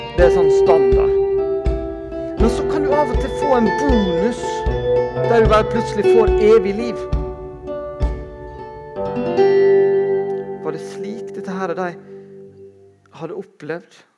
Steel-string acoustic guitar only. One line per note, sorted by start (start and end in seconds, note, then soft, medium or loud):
0.00 0.14 C3 medium
0.00 2.39 A#3 soft
0.00 0.65 D4 loud
0.00 0.20 A#4 medium
0.19 0.87 C3 medium
0.19 0.65 G4 medium
0.66 2.39 G4 medium
0.91 1.60 C3 medium
1.38 1.64 E4 soft
1.65 2.34 C3 medium
1.65 2.10 E4 medium
2.12 2.37 E4 soft
2.37 3.08 G2 medium
2.37 5.43 D3 medium
2.37 5.42 B3 medium
2.37 2.85 F4 medium
2.37 2.90 G4 medium
2.86 3.60 F4 soft
2.92 3.16 A4 medium
3.13 3.83 G2 medium
3.13 3.40 B4 medium
3.42 3.65 A4 medium
3.62 4.36 F4 soft
3.66 3.91 A4 loud
3.88 4.60 G2 medium
3.88 4.16 B4 medium
4.17 4.42 A4 medium
4.37 5.42 F4 soft
4.43 4.68 A4 medium
4.67 5.16 B2 medium
4.67 4.95 B4 medium
4.96 5.21 A4 medium
5.16 5.46 C3 medium
5.24 5.48 A4 medium
5.45 6.21 D3 medium
5.45 5.74 B4 medium
5.76 6.86 A4 medium
6.04 8.66 F#4 medium
6.28 7.06 D3 medium
6.79 7.66 D4 soft
7.12 7.95 D3 medium
7.67 8.91 D4 soft
8.00 8.88 D3 medium
8.00 8.57 A4 medium
8.59 8.91 A4 soft
8.96 12.46 G2 medium
9.05 12.55 D3 medium
9.16 12.66 B3 medium
9.26 12.76 F4 medium
9.37 12.72 G4 loud